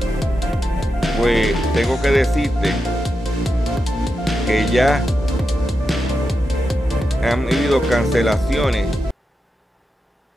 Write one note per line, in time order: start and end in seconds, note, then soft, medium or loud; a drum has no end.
0.00 0.20 D1 medium
0.00 1.80 E3 medium
0.00 1.80 F3 medium
0.00 0.19 F3 medium
0.00 5.04 C4 medium
0.00 0.19 D4 medium
0.00 0.19 E4 medium
0.00 1.80 G4 medium
0.00 0.19 G4 medium
0.00 0.19 C5 loud
0.00 closed hi-hat medium
0.22 0.40 D1 loud
0.22 0.40 F3 medium
0.22 0.40 D4 medium
0.22 0.40 E4 medium
0.22 0.40 G4 medium
0.22 0.40 C5 medium
0.22 0.36 E5 loud
0.22 kick loud
0.22 closed hi-hat medium
0.42 0.51 D1 loud
0.42 0.50 F3 loud
0.42 0.50 D4 medium
0.42 0.50 E4 medium
0.42 0.50 G4 loud
0.42 0.50 C5 loud
0.42 0.56 F5 medium
0.42 closed hi-hat medium
0.53 0.60 D1 loud
0.53 0.60 F3 loud
0.53 0.60 D4 medium
0.53 0.60 E4 medium
0.53 0.60 G4 medium
0.53 0.60 C5 loud
0.53 kick loud
0.62 0.81 D1 loud
0.62 0.80 F3 medium
0.62 0.80 D4 medium
0.62 0.80 E4 medium
0.62 0.80 G4 medium
0.62 0.80 C5 medium
0.62 0.83 A5 loud
0.62 closed hi-hat medium
0.82 1.01 D1 loud
0.82 1.01 F3 medium
0.82 1.01 D4 medium
0.82 1.01 E4 medium
0.82 1.01 G4 medium
0.82 1.01 C5 medium
0.82 kick medium
0.82 closed hi-hat medium
0.93 1.25 F5 loud
1.03 1.21 D1 medium
1.03 1.21 F3 medium
1.03 1.21 D4 medium
1.03 1.21 E4 medium
1.03 1.21 G4 medium
1.03 1.21 E5 medium
1.03 snare loud
1.03 closed hi-hat medium
1.23 1.32 D1 loud
1.23 1.31 F3 medium
1.23 1.31 D4 medium
1.23 1.31 E4 medium
1.23 1.31 G4 medium
1.23 1.31 C5 medium
1.23 1.43 A5 loud
1.23 closed hi-hat medium
1.34 1.41 D1 loud
1.34 1.41 F3 loud
1.34 1.41 D4 medium
1.34 1.41 E4 medium
1.34 1.41 G4 medium
1.34 1.41 C5 loud
1.34 snare soft
1.43 1.62 D1 medium
1.43 1.61 F3 medium
1.43 1.61 D4 medium
1.43 1.61 E4 medium
1.43 1.61 G4 medium
1.43 1.61 C5 medium
1.43 snare medium
1.43 closed hi-hat medium
1.54 1.75 A5 loud
1.54 snare medium
1.63 1.82 D2 loud
1.63 1.81 F3 loud
1.63 1.82 D4 loud
1.63 1.81 E4 loud
1.63 1.82 G4 medium
1.63 1.81 D5 loud
1.63 1.82 D5 loud
1.63 closed hi-hat medium
1.75 snare medium
1.84 2.02 A#1 loud
1.84 8.28 D3 medium
1.84 2.02 F3 medium
1.84 8.28 A#3 medium
1.84 2.02 A#3 medium
1.84 2.02 D4 medium
1.84 5.05 A4 medium
1.84 2.02 A4 medium
1.84 2.02 C5 medium
1.84 2.04 F5 loud
1.84 kick loud
1.84 closed hi-hat medium
1.84 crash medium
2.04 2.13 A#1 loud
2.04 2.12 F3 loud
2.04 2.12 A#3 medium
2.04 2.12 D4 medium
2.04 2.12 A4 medium
2.04 2.12 C5 loud
2.04 closed hi-hat medium
2.15 2.22 A4 medium
2.15 2.22 C5 loud
2.15 2.42 F5 medium
2.15 kick loud
2.24 2.43 A#1 loud
2.24 2.42 F3 medium
2.24 2.42 A#3 medium
2.24 2.42 D4 medium
2.24 2.42 A4 medium
2.24 2.42 C5 medium
2.24 closed hi-hat medium
2.44 2.63 A#1 loud
2.44 2.63 F3 medium
2.44 2.63 A#3 medium
2.44 2.63 D4 medium
2.44 2.63 A4 medium
2.44 2.63 C5 medium
2.44 kick medium
2.44 closed hi-hat medium
2.56 2.76 F5 loud
2.65 2.83 A#1 loud
2.65 2.83 F3 medium
2.65 2.83 A#3 medium
2.65 2.83 D4 medium
2.65 2.83 A4 medium
2.65 2.83 F5 medium
2.65 snare loud
2.65 closed hi-hat medium
2.85 3.03 A#1 loud
2.85 3.03 F3 loud
2.85 3.03 A#3 medium
2.85 3.03 D4 medium
2.85 3.03 A4 medium
2.85 3.03 C5 loud
2.85 3.13 F5 loud
2.85 closed hi-hat medium
3.05 3.24 A#1 medium
3.05 3.23 F3 loud
3.05 3.23 A#3 medium
3.05 3.23 C5 loud
3.05 kick loud
3.05 closed hi-hat medium
3.25 3.44 A#1 medium
3.25 3.44 F3 medium
3.25 3.44 A#3 medium
3.25 3.44 D4 medium
3.25 3.44 A4 medium
3.25 3.44 C5 loud
3.25 closed hi-hat medium
3.46 3.64 A#1 medium
3.46 3.64 F3 medium
3.46 3.64 A#3 medium
3.46 3.64 A4 medium
3.46 3.64 C5 medium
3.46 3.68 E5 loud
3.46 kick loud
3.46 closed hi-hat medium
3.66 3.75 A#1 loud
3.66 3.75 F3 loud
3.66 3.74 A#3 medium
3.66 3.74 D4 medium
3.66 3.74 A4 medium
3.66 3.74 C5 loud
3.66 3.75 C5 loud
3.66 3.80 F5 medium
3.66 closed hi-hat medium
3.77 3.85 A#1 loud
3.77 3.84 A#3 medium
3.77 3.84 D4 medium
3.77 3.84 A4 medium
3.77 3.84 C5 loud
3.77 kick loud
3.86 4.05 A#1 loud
3.86 4.04 F3 medium
3.86 4.04 A#3 medium
3.86 4.04 D4 medium
3.86 4.04 A4 medium
3.86 4.04 C5 medium
3.86 4.05 C5 medium
3.86 4.07 A5 loud
3.86 closed hi-hat medium
4.07 4.25 A#1 loud
4.07 4.25 F3 medium
4.07 4.25 A#3 medium
4.07 4.25 D4 medium
4.07 4.25 A4 medium
4.07 4.25 C5 medium
4.07 kick medium
4.07 closed hi-hat medium
4.18 4.38 F5 loud
4.27 4.45 A#1 loud
4.27 4.45 F3 medium
4.27 4.45 A#3 medium
4.27 4.45 D4 medium
4.27 4.45 A4 medium
4.27 4.45 F5 medium
4.27 snare loud
4.27 closed hi-hat medium
4.47 4.66 A#1 loud
4.47 4.65 F3 loud
4.47 4.65 A#3 medium
4.47 4.65 D4 medium
4.47 4.65 A4 medium
4.47 4.65 C5 loud
4.47 4.68 F5 medium
4.47 closed hi-hat medium
4.58 snare soft
4.67 4.86 A#1 medium
4.67 4.85 F3 loud
4.67 4.85 A#3 medium
4.67 4.85 D4 medium
4.67 4.85 A4 medium
4.67 4.85 C5 loud
4.67 4.86 C5 loud
4.67 closed hi-hat medium
4.78 4.99 F5 medium
4.88 5.09 A#1 loud
4.88 5.06 F3 medium
4.88 5.06 A#3 medium
4.88 5.06 D4 medium
4.88 5.06 A4 medium
4.88 5.06 C5 loud
4.88 closed hi-hat medium
5.08 5.26 C2 loud
5.08 5.26 E3 medium
5.08 5.26 D4 medium
5.08 9.11 E4 medium
5.08 5.26 A4 medium
5.08 8.29 A4 loud
5.08 5.26 C5 medium
5.08 5.28 D5 loud
5.08 kick loud
5.08 closed hi-hat medium
5.28 5.37 C2 loud
5.28 5.37 E3 loud
5.28 5.37 A#3 medium
5.28 5.37 D4 medium
5.28 5.37 A4 loud
5.28 5.37 C5 loud
5.28 closed hi-hat medium
5.39 5.46 E3 loud
5.39 5.46 A#3 medium
5.39 5.46 D4 medium
5.39 5.46 A4 medium
5.39 5.46 C5 loud
5.39 5.66 D5 medium
5.39 kick loud
5.48 5.67 C2 loud
5.48 5.67 E3 medium
5.48 5.67 A#3 medium
5.48 5.67 D4 medium
5.48 5.67 A4 medium
5.48 5.67 C5 medium
5.48 closed hi-hat medium
5.68 5.87 C2 loud
5.68 5.87 E3 medium
5.68 5.87 A#3 medium
5.68 5.87 D4 medium
5.68 5.87 A4 medium
5.68 5.87 C5 medium
5.68 kick medium
5.68 closed hi-hat medium
5.80 6.00 D5 loud
5.89 6.07 C2 medium
5.89 6.07 E3 medium
5.89 6.07 A#3 medium
5.89 6.07 D4 medium
5.89 6.07 A4 medium
5.89 6.07 E5 medium
5.89 snare loud
5.89 closed hi-hat medium
6.09 6.28 C2 loud
6.09 6.27 E3 loud
6.09 6.27 A#3 medium
6.09 6.27 D4 medium
6.09 6.27 A4 medium
6.09 6.27 C5 loud
6.09 6.37 D5 loud
6.09 closed hi-hat medium
6.29 6.48 C2 medium
6.29 6.48 E3 medium
6.29 6.48 A#3 medium
6.29 6.48 C5 loud
6.29 kick loud
6.29 closed hi-hat medium
6.50 6.68 C2 medium
6.50 6.68 E3 medium
6.50 6.68 A#3 medium
6.50 6.68 D4 medium
6.50 6.68 A4 medium
6.50 6.68 C5 loud
6.50 closed hi-hat medium
6.70 6.89 C2 loud
6.70 6.88 E3 medium
6.70 6.88 D4 medium
6.70 6.88 A4 medium
6.70 6.84 C5 loud
6.70 6.88 C5 medium
6.70 kick loud
6.70 closed hi-hat medium
6.90 6.99 C2 loud
6.90 6.99 E3 loud
6.90 6.99 A#3 loud
6.90 6.99 D4 medium
6.90 6.99 A4 medium
6.90 6.99 C5 loud
6.90 7.12 D5 medium
6.90 closed hi-hat medium
7.01 7.09 C2 loud
7.01 7.08 E3 loud
7.01 7.08 A#3 medium
7.01 7.08 D4 medium
7.01 7.09 A4 medium
7.01 7.09 C5 loud
7.01 kick loud
7.11 7.29 C2 loud
7.11 7.29 E3 medium
7.11 7.29 A#3 medium
7.11 7.29 D4 medium
7.11 7.29 A4 medium
7.11 7.29 C5 medium
7.11 7.31 E5 loud
7.11 closed hi-hat medium
7.31 7.49 C2 loud
7.31 7.49 E3 medium
7.31 7.49 A#3 medium
7.31 7.49 D4 medium
7.31 7.49 A4 medium
7.31 7.49 C5 medium
7.31 kick medium
7.31 closed hi-hat medium
7.42 7.73 D5 loud
7.51 7.70 C2 medium
7.51 7.69 E3 medium
7.51 7.69 A#3 medium
7.51 7.69 D4 medium
7.51 7.69 A4 medium
7.51 7.69 E5 medium
7.51 snare loud
7.51 closed hi-hat medium
7.71 7.80 C2 loud
7.71 7.80 E3 medium
7.71 7.80 A#3 medium
7.71 7.80 D4 medium
7.71 7.80 A4 medium
7.71 7.92 A#4 loud
7.71 7.80 C5 loud
7.71 7.80 C5 medium
7.71 closed hi-hat medium
7.82 7.90 C2 loud
7.82 7.89 E3 loud
7.82 7.90 A#3 medium
7.82 7.89 D4 medium
7.82 7.89 A4 medium
7.82 7.89 C5 loud
7.82 7.90 C5 loud
7.82 snare soft
7.92 8.10 C2 medium
7.92 8.10 E3 medium
7.92 8.10 A#3 medium
7.92 8.10 D4 medium
7.92 8.10 A4 medium
7.92 8.10 C5 medium
7.92 closed hi-hat medium
8.03 8.23 A4 medium
8.12 8.30 C2 medium
8.12 8.30 E3 loud
8.12 8.30 A#3 medium
8.12 8.30 D4 medium
8.12 8.30 A4 medium
8.12 8.30 D5 loud
8.12 closed hi-hat medium
8.32 8.51 F1 medium
8.32 8.50 F3 medium
8.32 9.11 F3 medium
8.32 8.50 A3 medium
8.32 9.11 A3 medium
8.32 8.50 E4 medium
8.32 8.50 G4 medium
8.32 9.11 G4 medium
8.32 8.50 C5 medium
8.32 8.53 E5 loud
8.32 kick loud
8.32 closed hi-hat medium
8.52 8.62 F1 loud
8.52 8.61 F3 loud
8.52 8.61 A3 medium
8.52 8.61 E4 medium
8.52 8.61 G4 medium
8.52 8.61 C5 loud
8.52 closed hi-hat medium
8.63 8.71 F1 loud
8.63 8.71 F3 medium
8.63 8.71 A3 medium
8.63 8.71 E4 medium
8.63 8.71 G4 medium
8.63 8.71 C5 loud
8.63 8.90 E5 medium
8.63 kick loud
8.73 8.91 F1 loud
8.73 8.91 F3 medium
8.73 8.91 A3 medium
8.73 8.91 E4 medium
8.73 8.91 G4 medium
8.73 8.91 C5 medium
8.73 closed hi-hat medium
8.93 9.11 F1 loud
8.93 9.11 F3 medium
8.93 9.11 A3 medium
8.93 9.11 E4 medium
8.93 9.11 G4 medium
8.93 9.11 C5 medium
8.93 kick medium
8.93 closed hi-hat medium
9.04 9.11 E5 loud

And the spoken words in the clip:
Pues tengo que decirte que ya han habido cancelaciones